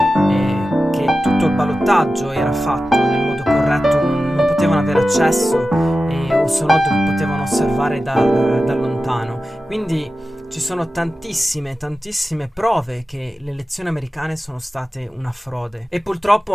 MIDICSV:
0, 0, Header, 1, 2, 480
1, 0, Start_track
1, 0, Tempo, 551471
1, 1092, Time_signature, 4, 2, 24, 8
1, 3974, Tempo, 575816
1, 5414, Tempo, 619835
1, 6854, Tempo, 651466
1, 10742, End_track
2, 0, Start_track
2, 0, Title_t, "Upright piano"
2, 0, Program_c, 0, 0
2, 0, Note_on_c, 0, 81, 118
2, 133, Note_on_c, 0, 43, 74
2, 135, Note_on_c, 0, 31, 71
2, 552, Note_off_c, 0, 31, 0
2, 552, Note_off_c, 0, 43, 0
2, 616, Note_on_c, 0, 52, 52
2, 617, Note_on_c, 0, 58, 52
2, 620, Note_on_c, 0, 60, 47
2, 624, Note_on_c, 0, 62, 57
2, 942, Note_on_c, 0, 79, 87
2, 960, Note_off_c, 0, 52, 0
2, 960, Note_off_c, 0, 58, 0
2, 962, Note_off_c, 0, 60, 0
2, 964, Note_off_c, 0, 62, 0
2, 969, Note_off_c, 0, 81, 0
2, 1091, Note_on_c, 0, 43, 71
2, 1093, Note_on_c, 0, 59, 73
2, 1510, Note_off_c, 0, 43, 0
2, 1510, Note_off_c, 0, 59, 0
2, 1568, Note_on_c, 0, 55, 48
2, 1571, Note_on_c, 0, 57, 41
2, 1574, Note_on_c, 0, 59, 48
2, 1574, Note_on_c, 0, 65, 62
2, 1915, Note_off_c, 0, 55, 0
2, 1916, Note_off_c, 0, 57, 0
2, 1918, Note_off_c, 0, 59, 0
2, 1918, Note_off_c, 0, 65, 0
2, 2053, Note_on_c, 0, 38, 64
2, 2054, Note_on_c, 0, 50, 75
2, 2470, Note_off_c, 0, 38, 0
2, 2470, Note_off_c, 0, 50, 0
2, 2494, Note_off_c, 0, 79, 0
2, 2532, Note_on_c, 0, 55, 53
2, 2533, Note_on_c, 0, 57, 45
2, 2534, Note_on_c, 0, 59, 51
2, 2536, Note_on_c, 0, 65, 60
2, 2541, Note_on_c, 0, 79, 99
2, 2876, Note_off_c, 0, 55, 0
2, 2877, Note_off_c, 0, 57, 0
2, 2877, Note_off_c, 0, 59, 0
2, 2878, Note_off_c, 0, 65, 0
2, 3013, Note_on_c, 0, 76, 89
2, 3017, Note_on_c, 0, 38, 72
2, 3028, Note_off_c, 0, 79, 0
2, 3344, Note_on_c, 0, 74, 100
2, 3352, Note_off_c, 0, 76, 0
2, 3432, Note_off_c, 0, 38, 0
2, 3497, Note_on_c, 0, 53, 45
2, 3498, Note_on_c, 0, 60, 50
2, 3503, Note_on_c, 0, 62, 53
2, 3805, Note_off_c, 0, 74, 0
2, 3818, Note_on_c, 0, 74, 88
2, 3842, Note_off_c, 0, 53, 0
2, 3842, Note_off_c, 0, 60, 0
2, 3845, Note_off_c, 0, 62, 0
2, 3987, Note_on_c, 0, 43, 69
2, 4262, Note_off_c, 0, 74, 0
2, 4294, Note_on_c, 0, 71, 88
2, 4391, Note_off_c, 0, 43, 0
2, 4453, Note_on_c, 0, 55, 51
2, 4456, Note_on_c, 0, 57, 49
2, 4457, Note_on_c, 0, 59, 46
2, 4459, Note_on_c, 0, 65, 58
2, 4661, Note_off_c, 0, 71, 0
2, 4683, Note_on_c, 0, 69, 53
2, 4769, Note_on_c, 0, 71, 65
2, 4770, Note_off_c, 0, 69, 0
2, 4793, Note_off_c, 0, 55, 0
2, 4795, Note_off_c, 0, 57, 0
2, 4795, Note_off_c, 0, 59, 0
2, 4796, Note_off_c, 0, 65, 0
2, 4932, Note_on_c, 0, 40, 67
2, 4934, Note_on_c, 0, 52, 64
2, 5224, Note_off_c, 0, 71, 0
2, 5355, Note_off_c, 0, 40, 0
2, 5356, Note_off_c, 0, 52, 0
2, 5411, Note_on_c, 0, 55, 45
2, 5418, Note_on_c, 0, 62, 44
2, 5418, Note_on_c, 0, 64, 57
2, 5420, Note_on_c, 0, 76, 82
2, 5492, Note_off_c, 0, 76, 0
2, 5725, Note_on_c, 0, 79, 110
2, 5747, Note_off_c, 0, 55, 0
2, 5750, Note_off_c, 0, 62, 0
2, 5750, Note_off_c, 0, 64, 0
2, 5889, Note_on_c, 0, 43, 70
2, 6302, Note_off_c, 0, 43, 0
2, 6359, Note_on_c, 0, 55, 48
2, 6363, Note_on_c, 0, 57, 45
2, 6363, Note_on_c, 0, 59, 48
2, 6367, Note_on_c, 0, 65, 50
2, 6664, Note_off_c, 0, 79, 0
2, 6714, Note_off_c, 0, 55, 0
2, 6716, Note_off_c, 0, 57, 0
2, 6716, Note_off_c, 0, 59, 0
2, 6718, Note_off_c, 0, 65, 0
2, 6849, Note_on_c, 0, 48, 64
2, 6854, Note_on_c, 0, 55, 58
2, 6860, Note_on_c, 0, 57, 61
2, 6862, Note_on_c, 0, 79, 70
2, 6863, Note_on_c, 0, 58, 64
2, 6871, Note_on_c, 0, 62, 53
2, 6873, Note_on_c, 0, 64, 73
2, 9193, Note_off_c, 0, 79, 0
2, 9210, Note_off_c, 0, 48, 0
2, 9216, Note_off_c, 0, 55, 0
2, 9221, Note_off_c, 0, 57, 0
2, 9225, Note_off_c, 0, 58, 0
2, 9232, Note_off_c, 0, 62, 0
2, 9235, Note_off_c, 0, 64, 0
2, 10742, End_track
0, 0, End_of_file